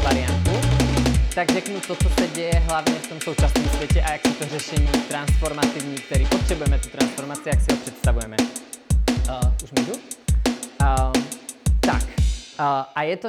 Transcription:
Already playing: upright bass D#2
0.02 snare, ride
0.07 snare, ride
0.11 snare, closed hi-hat, ride
0.28 upright bass F2, snare, closed hi-hat, ride
0.45 upright bass A#2, snare, closed hi-hat, ride
0.54 snare, ride
0.63 upright bass C2, snare, closed hi-hat, ride
0.71 snare, ride
0.80 snare, closed hi-hat, ride
0.84 snare, ride
0.89 snare, ride
0.92 snare, ride
0.97 snare, closed hi-hat, ride
1.06 snare
1.14 kick, closed hi-hat, ride
1.31 closed hi-hat, ride
1.48 snare, closed hi-hat, ride
1.66 closed hi-hat, ride
1.74 snare
1.83 closed hi-hat, ride
1.92 snare
2.00 kick, closed hi-hat, ride
2.09 snare
2.18 snare, closed hi-hat, ride
2.26 ride
2.35 closed hi-hat, ride
2.52 kick, closed hi-hat, ride
2.69 closed hi-hat, ride
2.79 ride
2.86 snare, closed hi-hat, ride
3.04 closed hi-hat, ride
3.21 closed hi-hat, ride
3.38 kick, snare, closed hi-hat, ride
3.47 ride
3.56 snare, closed hi-hat, ride
3.64 kick, snare, ride
3.73 snare, closed hi-hat, ride
3.82 ride
3.90 kick, closed hi-hat, ride
4.07 closed hi-hat, ride
4.25 snare, closed hi-hat, ride
4.42 closed hi-hat, ride
4.50 snare
4.59 closed hi-hat, ride
4.68 snare
4.76 kick, closed hi-hat, ride
4.85 snare
4.94 snare, closed hi-hat, ride
5.03 ride
5.11 closed hi-hat
5.28 kick, closed hi-hat, ride
5.45 closed hi-hat, ride
5.54 ride
5.62 snare, closed hi-hat, ride
5.80 closed hi-hat, ride
5.97 closed hi-hat, ride
6.14 kick, closed hi-hat, ride
6.23 snare
6.31 snare, closed hi-hat, ride
6.40 kick, ride
6.49 snare, closed hi-hat, ride
6.66 kick, closed hi-hat
6.83 closed hi-hat
7.00 snare, closed hi-hat
7.18 closed hi-hat
7.35 closed hi-hat
7.52 kick, closed hi-hat
7.69 snare, closed hi-hat
7.87 closed hi-hat
8.04 kick, closed hi-hat
8.21 closed hi-hat
8.39 snare, closed hi-hat
8.56 closed hi-hat
8.73 closed hi-hat
8.90 kick, closed hi-hat
9.08 snare, closed hi-hat
9.16 kick
9.25 closed hi-hat
9.42 kick, closed hi-hat
9.59 closed hi-hat
9.77 snare, closed hi-hat
9.94 closed hi-hat
10.11 closed hi-hat
10.28 kick, closed hi-hat
10.46 snare, closed hi-hat
10.63 closed hi-hat
10.80 kick, closed hi-hat
10.97 kick, closed hi-hat
11.15 snare, closed hi-hat
11.32 closed hi-hat
11.49 closed hi-hat
11.66 kick, closed hi-hat
11.83 snare, closed hi-hat
11.92 kick, snare
12.01 closed hi-hat
12.18 kick, crash

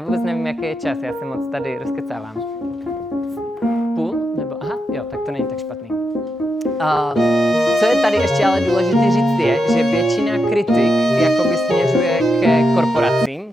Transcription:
0.08 grand piano A#3
0.58 grand piano F4
0.83 grand piano C#4
1.08 grand piano A#4
1.34 grand piano C#4
1.59 grand piano A#4
1.85 grand piano C#4
2.35 grand piano F4
2.61 grand piano C#4
2.86 grand piano F4
3.12 grand piano C#4
3.37 grand piano G#4
3.62 grand piano A#3
4.12 grand piano D#4
4.38 grand piano C4
4.63 grand piano G#4
4.89 grand piano C4
5.14 grand piano G#4
5.39 grand piano C4
5.90 grand piano D#4
6.15 grand piano C4
6.40 grand piano D#4
6.65 grand piano C4
6.91 grand piano G#4
7.15 bass clarinet A#2, grand piano A#3, violin D#5
7.53 bass clarinet D#3
7.67 grand piano F4
7.92 grand piano C#4
8.16 bass clarinet F2, grand piano A#4, violin C#5
8.29 bass clarinet C#3
8.42 grand piano C#4
8.54 bass clarinet F2
8.67 bass clarinet A#2, grand piano F4, violin C5
8.92 bass clarinet C#3, grand piano A#3, violin A#4
9.43 bass clarinet A#2, grand piano A#4, violin C#5
9.55 bass clarinet D#3
9.68 grand piano A#3
9.93 bass clarinet A#2, grand piano F4
10.19 grand piano C#4
10.31 bass clarinet A#2
10.43 grand piano G#4
10.68 bass clarinet A#2, grand piano A#3, violin D#5
11.07 bass clarinet C3
11.19 grand piano D#4
11.45 grand piano C4
11.70 bass clarinet D#3, grand piano G#4, violin C#5
11.83 bass clarinet C3
11.95 grand piano C4
12.08 bass clarinet D#3
12.20 bass clarinet A#2, grand piano D#4, violin C5
12.45 bass clarinet C3, grand piano A#3, violin A#4
12.95 bass clarinet A#2, grand piano A#4, violin D#5
13.08 bass clarinet C3
13.21 grand piano A#3

